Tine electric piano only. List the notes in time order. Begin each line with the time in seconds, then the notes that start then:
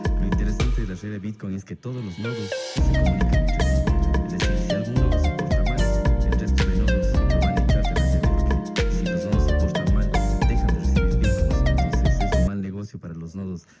Already playing: G#3 D#4 F4
2.76 C3 A#3 D4
2.81 D#4
3.85 G#3 D#4
3.90 F4
4.95 D3 D4 F4 C5
5.03 F#4
5.76 G3 D4 F4
5.81 A#4
7.12 C3 A#3 D4
7.17 D5
7.22 D#4
8.21 G#3 D#4
8.26 F4
9.31 D3 A3 F#4 C5
10.12 G3 D4 F4
10.17 A#4
11.48 C3 A#3 D#4
11.53 D5